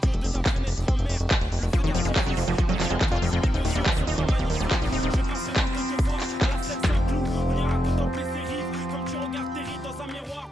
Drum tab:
HH |xxoxxxoxxxoxxxox|xxoxxxoxxxoxxxox|xxoxxxoxxxoxxxox|xxoxxxoxxxoxxxox|
CP |----x-------x---|----x-----x-x---|----x-------x---|----x-----x-x---|
BD |o---o---o---o---|o---o---o---o---|o---o---o---o---|o---o---o---o---|

HH |----------------|----------------|
CP |x---------------|----------------|
BD |o---------------|----------------|